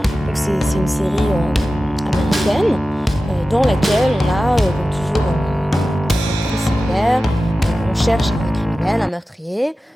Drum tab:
CC |----------------|----------------|x---------------|
SD |------------o---|----o-----------|----------------|
T2 |-----------o----|--------------o-|----------------|
FT |o--o--o-o--o----|o--o--o-o--o----|o--o--o-o-oo----|
BD |o-------o-------|o-------o-------|o-------o-------|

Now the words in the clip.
Donc c'est c'est une série euh, américaine euh, dans laquelle on a donc toujours un trait très similaire. on cherche un criminel, un meurtrier.